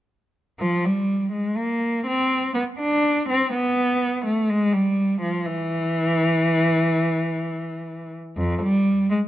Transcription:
cello
0.59 F3
0.85 G3
1.33 G#3
1.57 A#3
2.07 C4
2.54 B3
2.79 D4
3.30 C4
3.54 B3
4.26 A3
4.49 G#3
4.73 G3
5.22 F3
5.46 E3
8.37 F2
8.63 G3
9.11 G#3

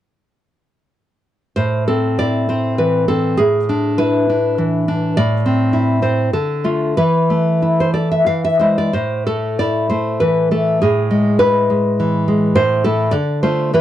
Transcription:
nylon-string guitar
1.56 A2 C5
1.88 C4 A4
2.19 E4 D5
2.49 C4 C5
2.78 E3 B4
3.08 C4 A4
3.37 A2 G#4
3.69 D4
3.98 E4 B4
4.29 D4
4.58 E3
4.88 D4
5.17 A2 D5
5.46 C4
5.73 E4
6.02 C4 C5
6.33 D3 A4
6.64 A3 F4
6.97 E3 B4
7.30 A3
7.62 E4
7.80 C5
7.94 A4 D5
8.12 E5
8.26 E3 F5
8.45 E5
8.59 G#3 E4 C5
8.78 D5
8.93 A2 C5
9.27 A3 A4
9.59 E4 D5
9.90 A3 C5
10.20 E3 B4
10.51 A3 A4
10.82 A2 G#4
11.11 G#3
11.39 E4 B4
11.70 G#3
12.00 E3
12.28 G#3
12.55 A2 C5
12.84 A3 E4 A4
13.11 D3 D5
13.43 A3 F4 C5
13.74 E3 B4

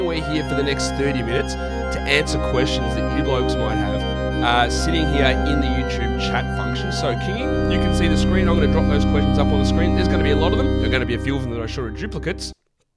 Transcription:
pipe organ
Already playing: C2 C3
0.06 G#4
0.20 C4 F5
0.34 G#5
0.47 C4 F5
0.60 A#3 G#5
0.74 C4 F5
0.88 G#5
1.01 G#3 C5
1.15 G#4
1.28 C4 F5
1.42 G#5
1.55 C4 F5
1.69 A#3 G#5
1.82 C4 F5
1.96 G#5
2.10 C2 C3 C5
2.24 D#4 G4
2.38 C4 D#5
2.52 D#4 G5
2.66 C4 D#5
2.79 A#3 G5
2.94 C4 D#5
3.08 D#4 G5
3.23 G3 C5
3.38 D#4 G4
3.53 C4 D#5
3.68 D#4 G5
3.83 C4 D#5
3.99 A#3 G5
4.15 C4 D#5
4.30 D#4 G5
4.46 C2 C3 B4
4.62 G4
4.78 B3 F5
4.94 G5
5.11 B3 F5
5.29 G#3 G5
5.44 B3 F5
5.62 G5
5.80 C2 C3 B4
5.98 B3 G4
6.18 G3 F5
6.37 G5
6.55 B3 F5
6.76 G#3 G5
6.96 B3 F5
7.16 G5
7.37 C1 C2 G2 G3 C4 D#4 G4

